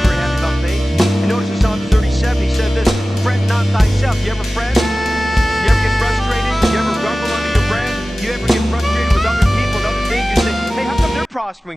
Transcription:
<<
  \new Staff \with { instrumentName = "Harmonica" } { \time 12/8 \key g \mixolydian \tempo 4. = 64 d'4 r1 r4 | r4. a'2~ a'16 g'8 e'8. d'4~ | d'4 r4 d''8 f''8 d''4 g''8 f''8 bes'4 | }
  \new Staff \with { instrumentName = "Tonewheel organ" } { \time 12/8 \key g \mixolydian <ees b f'>8 <bes d' e'>1~ <bes d' e'>4. | <f a b>1. | <f g b>1. | }
  \new Staff \with { instrumentName = "Upright bass" } { \clef bass \time 12/8 \key g \mixolydian c,4. g,4. c,4. g,4. | g,,4. d,4. g,,4. d,4. | g,,4. d,4. g,,4. d,4. | }
  \new DrumStaff \with { instrumentName = "Drums" } \drummode { \time 12/8 <bd cymr>8 cymr8 cymr8 <cymr sn>8 cymr8 <bd cymr>8 <bd cymr>8 cymr8 cymr8 <cymr sn>8 cymr8 cymr8 | <bd cymr>8 cymr8 cymr8 <cymr sn>8 cymr8 <bd cymr>8 <bd cymr>8 cymr8 cymr8 <cymr sn>8 cymr8 <cymr sn>8 | <bd cymr>8 cymr8 cymr8 <cymr sn>8 cymr8 <bd cymr>8 <bd cymr>8 cymr8 cymr8 <cymr sn>8 cymr8 <bd cymr sn>8 | }
>>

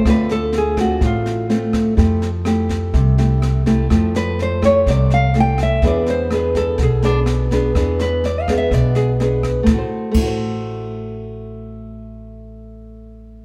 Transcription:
<<
  \new Staff \with { instrumentName = "Nylon-string guitar" } { \time 4/4 \key a \minor \tempo 4 = 125 b'8 a'8 gis'8 fis'8 f'4 r4 | r1 | r8 b'8 c''8 cis''8 d''8 f''8 g''8 e''8 | d''8 c''8 b'8 a'8 gis'8 d'8 r4 |
r8 b'8 \tuplet 3/2 { d''8 f''8 e''8 } d''8 gis'8 r4 | r1 | r1 | }
  \new Staff \with { instrumentName = "Nylon-string guitar" } { \time 4/4 \key a \minor << { <a c' f'>4. <a c' f'>4. <a c' f'>4 | <a e' g'>8 r8 <a e' g'>4. <a e' g'>4 <a e' g'>8 | <a e' g'>4. <a e' g'>4. <a e' g'>4 | <b d' gis'>4 <b d' gis'>4 r8 <b d' gis'>4 <b d' gis'>8 |
<b d' gis'>4 r8 <b d' gis'>4. <b d' gis'>4 | <a e' fis' c''>8 r8 <a e' fis' c''>2.~ | <a e' fis' c''>1 | } \\ { d2 a,2 | f2 c2 | f2 c2 | e2 b,2 |
e2 b,2 | r1 | r1 | } >> }
  \new Staff \with { instrumentName = "Upright bass" } { \clef bass \time 4/4 \key a \minor d,2 a,,2 | f,2 c,2 | f,2 c,2 | e,2 b,,2 |
e,2 b,,2 | a,,8 r8 a,,2.~ | a,,1 | }
  \new DrumStaff \with { instrumentName = "Drums" } \drummode { \time 4/4 <bd ss sn>8 sn8 sn8 <bd ss sn>8 <bd sn>8 sn8 sn8 <bd ss sn>8 | <bd sn>8 sn8 <ss sn>8 <bd sn>8 <bd sn>8 sn8 <ss sn>8 <bd sn>8 | <bd ss sn>8 sn8 sn8 <bd ss sn>8 <bd sn>8 sn8 sn8 <bd ss sn>8 | <bd sn>8 sn8 <ss sn>8 <bd sn>8 <bd sn>8 sn8 <ss sn>8 <bd sn>8 |
<bd ss sn>8 sn8 sn8 <bd ss sn>8 <bd sn>8 sn8 sn8 <bd ss sn>8 | <bd sn>4 <cymc bd>4 r4 r4 | r4 r4 r4 r4 | }
>>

